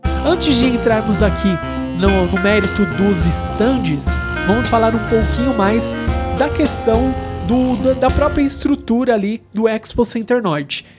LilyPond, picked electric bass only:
\new Staff \with { instrumentName = "Picked electric bass" } { \clef bass \time 7/8 \key f \minor \tempo 4 = 104 c,8. bes,,8. c,16 e,8 r8 c8. | f,8 r16 f,8 r16 bes,16 f,8. c,8 c,16 r16 | bes,,8. aes,,8. bes,,16 des,8 r8 bes,8. | f,,8 r16 f,,8 r16 bes,,16 f,,8. c,8 f,16 r16 |
f,,8 r2. | }